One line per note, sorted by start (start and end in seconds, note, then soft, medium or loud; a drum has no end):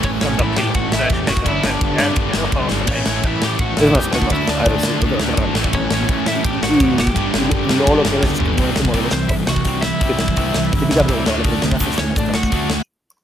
0.00 0.16 A1 loud
0.00 0.36 A2 medium
0.00 0.38 E3 loud
0.00 0.39 A3 loud
0.00 0.39 C#4 loud
0.00 1.28 C#4 medium
0.00 0.39 E4 loud
0.00 1.28 E4 loud
0.00 kick loud
0.00 ride medium
0.05 0.11 C#4 medium
0.05 0.10 C#5 loud
0.21 0.34 A1 medium
0.21 0.39 C#4 medium
0.21 0.40 C#5 medium
0.21 snare loud
0.37 0.51 A1 loud
0.37 1.26 A2 medium
0.37 1.27 E3 medium
0.37 1.28 A3 medium
0.37 1.28 C#4 medium
0.37 0.56 E4 medium
0.37 1.28 E4 medium
0.37 0.58 E5 loud
0.37 kick loud
0.37 ride medium
0.57 0.69 A2 medium
0.57 0.74 G4 medium
0.57 0.75 G5 loud
0.57 snare loud
0.74 0.87 A1 loud
0.74 0.92 F#4 medium
0.74 0.93 F#5 loud
0.74 kick loud
0.74 ride medium
0.92 1.04 A1 medium
0.92 1.10 E4 medium
0.92 1.13 E5 medium
0.92 snare loud
1.10 1.22 E2 loud
1.10 1.28 G4 medium
1.10 1.30 G5 loud
1.10 kick loud
1.10 ride medium
1.27 1.40 F#1 loud
1.27 1.45 F#4 medium
1.27 1.49 F#5 medium
1.27 snare loud
1.37 kick medium
1.44 1.58 G1 medium
1.44 1.97 G2 loud
1.44 1.98 D3 loud
1.44 1.97 G3 loud
1.44 1.97 B3 loud
1.44 2.88 B3 loud
1.44 1.96 D4 loud
1.44 2.88 D4 loud
1.44 1.64 E4 medium
1.44 kick medium
1.44 ride medium
1.49 1.66 E5 loud
1.63 1.76 G1 medium
1.63 2.14 D4 medium
1.63 2.18 D5 medium
1.63 snare loud
1.81 1.93 G1 loud
1.81 kick loud
1.81 ride medium
1.98 2.11 G2 medium
1.98 2.87 D3 medium
1.98 2.87 G3 medium
1.98 2.87 B3 medium
1.98 2.86 D4 loud
1.98 snare loud
2.02 2.88 G2 medium
2.16 2.29 G1 medium
2.16 kick loud
2.16 ride medium
2.33 2.46 G1 medium
2.33 snare loud
2.52 2.64 D2 medium
2.52 kick loud
2.52 ride medium
2.70 2.82 G#1 medium
2.70 snare medium
2.87 3.00 A1 medium
2.87 3.40 A2 medium
2.87 3.41 E3 loud
2.87 3.40 A3 loud
2.87 3.40 C#4 loud
2.87 4.12 C#4 medium
2.87 3.05 C#4 medium
2.87 3.39 E4 loud
2.87 4.13 E4 loud
2.87 3.07 C#5 loud
2.87 kick loud
2.87 crash loud
2.87 ride medium
3.06 3.18 A1 medium
3.06 3.24 C#4 medium
3.06 3.27 C#5 medium
3.06 snare loud
3.23 3.35 A1 medium
3.23 3.42 E4 medium
3.23 3.43 E5 loud
3.23 kick loud
3.23 ride medium
3.40 3.54 A2 medium
3.40 4.11 A2 medium
3.40 4.12 E3 medium
3.40 4.13 A3 medium
3.40 4.11 C#4 medium
3.40 4.11 E4 medium
3.40 3.60 G5 loud
3.40 snare loud
3.44 3.60 G4 medium
3.59 3.71 A1 medium
3.59 3.77 F#4 medium
3.59 3.79 F#5 loud
3.59 kick loud
3.59 ride medium
3.77 3.89 A1 medium
3.77 3.95 E4 medium
3.77 3.96 E5 medium
3.77 snare loud
3.95 4.07 E2 medium
3.95 4.12 G4 medium
3.95 4.14 G5 loud
3.95 kick loud
3.95 ride medium
4.11 4.25 D2 loud
4.11 4.64 D3 loud
4.11 4.67 A3 loud
4.11 4.66 D4 loud
4.11 4.66 F#4 loud
4.11 4.30 F#4 medium
4.11 5.55 F#4 loud
4.11 4.32 F#5 medium
4.11 snare loud
4.22 kick medium
4.30 4.42 D2 loud
4.30 4.48 E4 medium
4.30 4.50 E5 loud
4.30 kick loud
4.30 ride medium
4.48 4.60 D2 medium
4.48 4.99 D4 medium
4.48 4.99 D5 medium
4.48 snare loud
4.66 4.78 D2 loud
4.66 5.53 D3 medium
4.66 5.55 A3 medium
4.66 5.56 D4 medium
4.66 5.55 F#4 loud
4.66 kick loud
4.66 ride medium
4.83 4.96 D3 medium
4.83 snare loud
5.01 5.14 D2 loud
5.01 kick loud
5.01 ride medium
5.19 5.31 D2 medium
5.19 snare loud
5.37 5.55 G1 loud
5.37 kick loud
5.37 ride medium
5.54 5.67 A1 loud
5.54 6.06 A2 loud
5.54 6.08 E3 loud
5.54 6.09 A3 loud
5.54 6.08 C#4 loud
5.54 6.97 C#4 loud
5.54 6.08 E4 loud
5.54 6.98 E4 loud
5.54 snare loud
5.64 kick medium
5.73 5.85 A1 loud
5.73 5.90 C#4 medium
5.73 5.92 C#5 medium
5.73 kick medium
5.73 ride medium
5.90 6.02 A1 medium
5.90 6.25 C#4 medium
5.90 6.29 C#5 loud
5.90 snare loud
6.07 6.21 A1 loud
6.07 6.96 A2 medium
6.07 6.97 E3 medium
6.07 6.98 A3 medium
6.07 6.97 C#4 medium
6.07 6.98 E4 medium
6.07 kick loud
6.07 ride medium
6.26 6.38 A2 medium
6.26 6.44 E4 medium
6.26 6.45 E5 loud
6.26 snare loud
6.44 6.56 A1 loud
6.44 6.61 G4 medium
6.44 6.63 G5 loud
6.44 kick loud
6.44 ride medium
6.62 6.74 A1 medium
6.62 6.96 F#4 medium
6.62 6.99 F#5 loud
6.62 snare loud
6.80 6.92 E2 loud
6.80 kick loud
6.80 ride medium
6.98 7.10 F#1 medium
6.98 8.20 G4 medium
6.98 8.20 G5 loud
6.98 snare loud
7.07 kick medium
7.15 7.28 G1 medium
7.15 7.68 G2 medium
7.15 7.69 D3 loud
7.15 7.67 G3 loud
7.15 7.69 B3 loud
7.15 8.58 B3 loud
7.15 7.68 D4 loud
7.15 8.58 D4 loud
7.15 kick loud
7.15 ride medium
7.34 7.46 G1 medium
7.34 snare loud
7.51 7.63 G1 medium
7.51 kick loud
7.51 ride medium
7.68 7.81 G2 medium
7.68 8.59 G2 medium
7.68 8.58 D3 medium
7.68 8.57 G3 medium
7.68 8.58 B3 medium
7.68 8.58 D4 medium
7.68 snare loud
7.87 7.99 G1 loud
7.87 kick loud
7.87 ride medium
8.04 8.16 G1 loud
8.04 snare loud
8.23 8.35 D2 medium
8.23 kick loud
8.23 snare medium
8.40 8.52 G1 medium
8.40 floor tom medium
8.58 8.71 C2 medium
8.58 8.74 C3 medium
8.58 8.74 E3 loud
8.58 9.82 E3 medium
8.58 8.75 G3 medium
8.58 8.76 C4 loud
8.58 9.81 E4 loud
8.58 kick loud
8.58 open hi-hat medium
8.76 8.89 C2 medium
8.76 8.92 C3 medium
8.76 8.92 E3 medium
8.76 8.92 G3 medium
8.76 snare loud
8.85 kick medium
8.94 9.07 C2 medium
8.94 9.10 C3 medium
8.94 9.10 E3 medium
8.94 9.11 G3 medium
8.94 9.11 C4 loud
8.94 kick medium
8.94 open hi-hat medium
9.11 9.25 C2 medium
9.11 9.28 C3 medium
9.11 9.28 E3 medium
9.11 9.28 G3 medium
9.11 9.29 C4 medium
9.11 9.31 C5 medium
9.11 snare loud
9.28 9.42 G1 medium
9.28 9.46 C3 medium
9.28 9.46 E3 medium
9.28 9.46 G3 medium
9.28 9.34 E4 medium
9.28 9.33 E5 loud
9.28 kick loud
9.28 open hi-hat medium
9.47 9.61 C2 medium
9.47 9.63 C3 medium
9.47 9.63 E3 medium
9.47 9.64 G3 medium
9.47 9.82 F#4 medium
9.47 9.81 F#5 loud
9.47 snare loud
9.56 kick medium
9.65 9.91 C2 medium
9.65 9.81 C3 loud
9.65 9.82 E3 medium
9.65 9.81 G3 loud
9.65 9.83 C4 loud
9.65 kick medium
9.65 open hi-hat medium
9.81 9.99 C3 medium
9.81 10.00 E3 medium
9.81 9.99 E3 medium
9.81 9.99 G3 medium
9.81 10.00 C4 medium
9.81 10.00 E4 medium
9.81 11.23 E4 medium
9.81 11.22 E5 medium
9.81 snare loud
10.00 10.14 C2 medium
10.00 10.17 C3 medium
10.00 11.25 E3 medium
10.00 10.18 E3 medium
10.00 10.17 G3 loud
10.00 10.18 C4 medium
10.00 11.26 E4 loud
10.00 kick loud
10.00 open hi-hat medium
10.18 10.32 C2 medium
10.18 10.35 C3 medium
10.18 10.35 E3 medium
10.18 10.35 G3 medium
10.18 snare loud
10.28 kick medium
10.36 10.50 C2 loud
10.36 10.53 C3 medium
10.36 10.53 E3 medium
10.36 10.53 G3 medium
10.36 10.54 C4 loud
10.36 kick medium
10.36 open hi-hat medium
10.54 10.67 C2 medium
10.54 10.71 C3 medium
10.54 10.71 E3 medium
10.54 10.71 G3 medium
10.54 snare loud
10.72 10.86 G1 medium
10.72 10.89 C3 medium
10.72 10.89 E3 medium
10.72 10.89 G3 medium
10.72 kick loud
10.72 open hi-hat medium
10.91 11.04 C2 medium
10.91 11.07 C3 medium
10.91 11.07 E3 medium
10.91 11.07 G3 medium
10.91 snare loud
11.00 kick medium
11.08 11.22 C2 medium
11.08 11.25 C3 medium
11.08 11.26 E3 medium
11.08 11.26 G3 medium
11.08 11.26 C4 loud
11.08 kick medium
11.08 open hi-hat medium
11.26 11.40 D2 medium
11.26 11.42 D3 medium
11.26 11.43 A3 medium
11.26 11.44 D4 loud
11.26 12.51 F#4 loud
11.26 snare loud
11.44 11.58 D2 medium
11.44 11.61 D3 loud
11.44 11.61 A3 loud
11.44 11.62 D4 loud
11.44 kick loud
11.44 open hi-hat medium
11.62 11.76 D2 medium
11.62 11.79 D3 medium
11.62 11.79 A3 medium
11.62 snare loud
11.71 kick medium
11.80 11.93 D2 medium
11.80 11.96 D3 medium
11.80 11.96 A3 medium
11.80 11.98 D4 loud
11.80 kick medium
11.80 open hi-hat medium
11.98 12.11 D2 medium
11.98 12.14 D3 medium
11.98 12.14 A3 medium
11.98 12.16 C#4 medium
11.98 12.17 C#5 medium
11.98 snare loud
12.16 12.29 A1 medium
12.16 12.32 D3 medium
12.16 12.33 A3 medium
12.16 12.34 D4 medium
12.16 12.35 D5 loud
12.16 kick loud
12.16 open hi-hat medium
12.33 12.47 D2 medium
12.33 12.49 D3 medium
12.33 12.50 A3 medium
12.33 12.83 F#4 medium
12.33 12.83 F#5 loud
12.33 snare loud
12.43 kick medium
12.51 12.78 D2 loud
12.51 12.68 D3 loud
12.51 12.68 A3 loud
12.51 12.69 D4 loud
12.51 12.70 F#4 medium
12.51 kick medium
12.51 open hi-hat medium
12.69 12.83 D3 medium
12.69 12.83 A3 medium
12.69 12.83 D4 loud
12.69 12.83 F#4 loud
12.69 snare loud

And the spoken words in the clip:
son dos kilos. Entonces, como, bueno, ya, ya no jugamos con las mismas cartas. Es más, es más, a ver, es otra, otra realidad, ¿no? Y, y, y, y, luego lo que ves es que normalmente modelos copiados, ¿no? Es decir, la típica pregunta, vale, pero ¿quién hace esto en Estados Unidos?